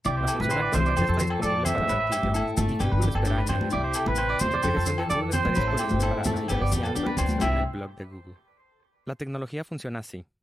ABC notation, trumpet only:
X:1
M:4/4
L:1/16
Q:1/4=131
K:C
V:1 name="Trumpet"
G3 B3 c4 z2 d2 e2- | e6 z8 z2 | G3 B3 c4 z2 d2 c2- | c6 z8 z2 |
e2 z12 z2 |]